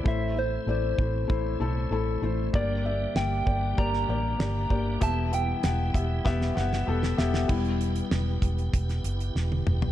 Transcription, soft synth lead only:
\new Staff \with { instrumentName = "Soft synth lead" } { \time 4/4 \key e \minor \tempo 4 = 97 e''8 c''8 c''2~ c''8 r8 | d''4 g''4 bes''2 | a''8 g''2 r4. | r1 | }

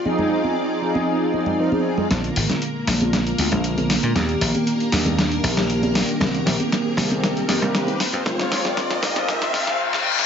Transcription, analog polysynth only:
\new Staff \with { instrumentName = "Analog polysynth" } { \time 4/4 \key f \dorian \tempo 4 = 117 <f c' ees' aes'>4. <f c' ees' aes'>4. <f c' ees' bes'>16 <f c' ees' aes'>8. | <d bes>4. <d aes bes f'>4 <d aes bes f'>4. | <ees bes d' g'>4. <ees bes d' g'>2~ <ees bes d' g'>8 | <ees bes c'>4. <ees bes c' g'>4 <ees bes c' g'>4 r8 |
<ees aes c' f'>4. <ees aes c' f'>2~ <ees aes c' f'>8 | }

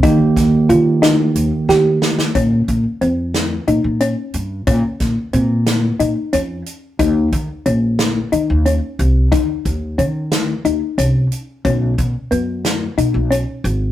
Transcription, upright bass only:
\new Staff \with { instrumentName = "Upright bass" } { \clef bass \time 7/8 \key bes \dorian \tempo 4 = 90 ees16 r16 ees,8 ees4 ees,16 r16 ees8 r8 | bes,8 bes,16 r16 f,4 bes,16 bes,8 r16 g,8 | bes,16 r16 bes,16 r16 bes,4 bes,16 r16 f,8 r8 | ees,8 ees16 r16 bes,,4 ees16 ees,8 r16 c,8 |
ees16 r16 ees,8 ees4 ees,16 r16 c,8 r8 | b,,8 b,16 r16 fis,4 b,16 b,,8 r16 aes,,8 | }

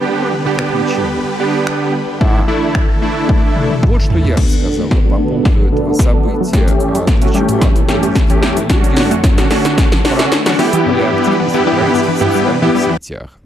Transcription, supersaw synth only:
\new Staff \with { instrumentName = "Supersaw synth" } { \time 4/4 \key g \lydian \tempo 4 = 111 << { <g b g' b'>1 | <e a e' a'>1 | r1 | <cis' g'>1 |
<fis' a' cis''>2.~ <fis' a' cis''>8 <b d' g' b'>8~ | <b d' g' b'>1 | } \\ { d1~ | d1 | d1 | e1 |
d2.~ d8 e8~ | e1 | } >> }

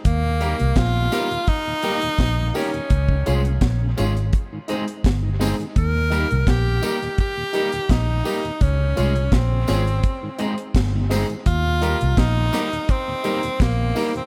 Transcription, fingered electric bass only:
\new Staff \with { instrumentName = "Fingered electric bass" } { \clef bass \time 4/4 \key ees \mixolydian \tempo 4 = 84 ees,8. c,16 bes,,8 r4. bes,,8 r8 | des,8 c,8 bes,,8 aes,,8 r4 g,,8. r16 | ees,8. c,16 bes,,8 r4. bes,,8 r8 | des,8 c,8 bes,,8 aes,,8 r4 g,,8. r16 |
ees,8. c,16 bes,,8 r4. bes,,8 r8 | }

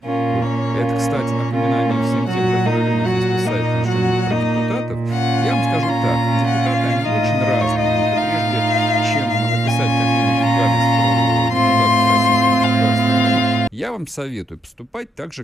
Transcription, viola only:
\new Staff \with { instrumentName = "Viola" } { \time 6/8 \key bes \minor \tempo 4. = 53 des'8 bes8 des'8 bes8 des'8 bes8 | ges8 bes8 ges8 bes8 ges8 bes8 | r8 des'4. des'4 | ees'8 ees'4. ees'4 |
r8 des'4. des'4 | c'8 c'4. c'4 | }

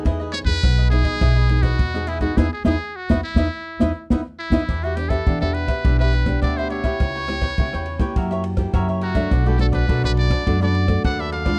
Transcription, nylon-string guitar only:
\new Staff \with { instrumentName = "Nylon-string guitar" } { \time 4/4 \key e \major \tempo 4 = 104 << { <b dis' gis'>8. <b dis' gis'>8. <b dis' gis'>8. r16 <b dis' gis'>8 r16 <b dis' gis'>8 <b dis' gis'>16 | <b dis' e'>16 r16 <b dis' e'>16 r8 <b dis' e'>16 r16 <b dis' e'>16 r8 <b dis' e'>16 r16 <b dis' e'>16 r8 <b dis' e'>16 | \key e \minor r8 <b d' g'>16 r16 <b d' g'>8. r16 <b d' g'>8. <b d' g'>4 <b e' g'>16~ | <b e' g'>8 <b e' g'>16 r16 <b e' g'>8 r16 <ais e' g'>4 <ais e' g'>4 <a d' fis'>16~ |
<a d' fis'>16 <a d' fis'>16 <a d' fis'>8 <a d' fis'>4 <a d' fis'>16 <a d' fis'>8 <a d' fis'>4 <gis d' f'>16 | } \\ { e4 b,4 e4 b,4 | r1 | e4 b,4 e4 b,4 | cis4 cis4 fis4 cis4 |
b,4 fis,4 b,4 fis,4 | } >> }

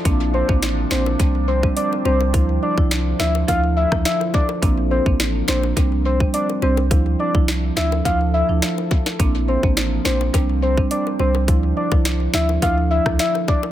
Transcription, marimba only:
\new Staff \with { instrumentName = "Marimba" } { \time 4/4 \key d \minor \tempo 4 = 105 <bes c' d'>8 r16 <bes c' d'>16 r8 <bes c' d'>8 <g c' d'>8 r16 <g c' d'>16 r8 <g c' d'>8 | <f d' e'>8 r16 <f d' e'>16 r8 <f d' e'>8 <f d' e'>8 r16 <f d' e'>16 r4 | <bes c' d'>8 r16 <bes c' d'>16 r8 <bes c' d'>8 <g c' d'>8 r16 <g c' d'>16 r8 <g c' d'>8 | <f d' e'>8 r16 <f d' e'>16 r8 <f d' e'>8 <f d' e'>8 r16 <f d' e'>16 r4 |
<bes c' d'>8 r16 <bes c' d'>16 r8 <bes c' d'>8 <g c' d'>8 r16 <g c' d'>16 r8 <g c' d'>8 | <f d' e'>8 r16 <f d' e'>16 r8 <f d' e'>8 <f d' e'>8 r16 <f d' e'>16 r4 | }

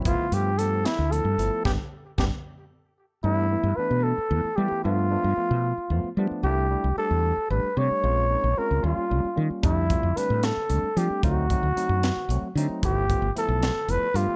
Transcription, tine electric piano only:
\new Staff \with { instrumentName = "Tine electric piano" } { \time 6/8 \key g \mixolydian \tempo 4. = 75 <f a b e'>8 <f a b f'>8 <f a b g'>8 r8 <f a b e'>8 <f a b e'>8 | <g b d'>8 r8 <g b d'>8 r4. | <e a b d'>8 <e a b e'>8 <e a b d'>8 r8 <e a b e'>8 <e a b e'>8 | <f a b d'>8 <f a b d'>8 <f a b f'>8 r8 <f a b f'>8 <f a b d'>8 |
<g a d' e'>8 <g a d' e'>8 <g a d' g'>8 r8 <g a d' g'>8 <g a d' g'>8 | <aes c' des' f'>8 <aes c' des' ees'>8 <aes c' des' f'>8 <g bes des' f'>8 <g bes des' f'>8 <g bes des' f'>8 | <g a c' d'>8 <g a c' f'>8 <g a c' d'>8 r8 <g a c' d'>8 <g a c' d'>8 | <fis a c' ees'>8 <fis a c' ees'>8 <fis a c' ees'>8 r8 <fis a c' fis'>8 <fis a c' ees'>8 |
<f a b e'>8 <f a b f'>8 <f a b e'>8 r8 <f a b e'>8 <f a b g'>8 | }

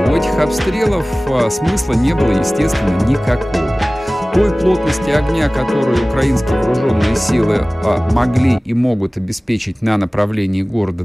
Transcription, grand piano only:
\new Staff \with { instrumentName = "Grand piano" } { \time 4/4 \key e \major \tempo 4 = 112 << { <gis' cis''>16 r2. r8. | r2 r8 e''8 gis''8 b''8 | r1 | r1 | } \\ { <gis b dis' fis' ais'>1 | <gis cis' e' fis' b'>1 | <a cis' e' gis' b'>2~ <a cis' e' gis' b'>8 <a cis' e' gis' b'>4. | <gis cis' e' fis' b'>1 | } >> }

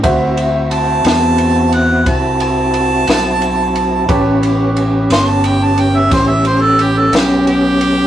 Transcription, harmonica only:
\new Staff \with { instrumentName = "Harmonica" } { \time 12/8 \key d \major \tempo 4. = 59 r4 a''4. fis''8 a''8 a''2~ a''8~ | a''8 r4 c'''16 a''16 g''16 a''16 g''16 e''16 c''16 e''16 c''16 a'16 g'16 a'16 g'8 g'4 | }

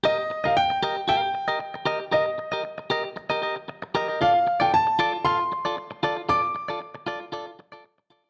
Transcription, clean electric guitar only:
\new Staff \with { instrumentName = "Clean electric guitar" } { \time 4/4 \key ees \lydian \tempo 4 = 115 <g' bes' ees''>16 r8 <g' bes' ees''>16 r8 <g' bes' ees''>16 r16 <g' bes' f''>8 r16 <g' bes' ees''>16 r8 <g' bes' ees''>16 r16 | <g' bes' ees''>16 r8 <g' bes' ees''>16 r8 <g' bes' ees''>16 r8 <g' bes' ees''>16 <g' bes' ees''>16 r8. <g' bes' ees''>16 <g' bes' ees''>16 | <f' a' d''>16 r8 <f' a' d''>16 r8 <f' a' d''>16 r16 <f' a' f''>16 r8 <f' a' d''>16 r8 <f' a' d''>16 r16 | <f' a' d''>16 r8 <f' a' d''>16 r8 <f' a' d''>16 r16 <f' a' d''>16 r8 <f' a' d''>16 r8 <f' a' d''>16 f'16 | }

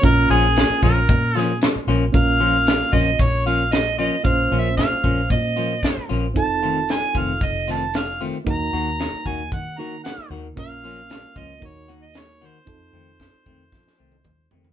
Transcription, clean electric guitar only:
\new Staff \with { instrumentName = "Clean electric guitar" } { \time 4/4 \key bes \minor \tempo 4 = 114 r8 <f bes des' f'>8 r8 <f bes des' f'>8 r8 <f bes des' f'>8 r8 <f bes des' f'>8 | r8 <f bes des' f'>8 r8 <f bes des' f'>8 r8 <f bes des' f'>8 r8 <f bes des' f'>8 | r8 <f bes des' f'>8 r8 <f bes des' f'>8 r8 <f bes des' f'>8 r8 <f bes des' f'>8 | r8 <ees a c' f'>8 r8 <ees a c' f'>8 r8 <ees a c' f'>8 r8 <ees a c' f'>8 |
r8 <ees bes ees' ges'>8 r8 <ees bes ees' ges'>8 r8 <ees bes ees' ges'>8 r8 <ees bes ees' ges'>8 | r8 <f bes des' f'>8 r8 <f bes des' f'>8 r8 <ees bes ees' ges'>8 r8 <ees bes ees' ges'>8 | r8 <ees a c'>8 r8 <ees a c'>8 r8 <ees a c'>8 r8 <ees a c'>8 | }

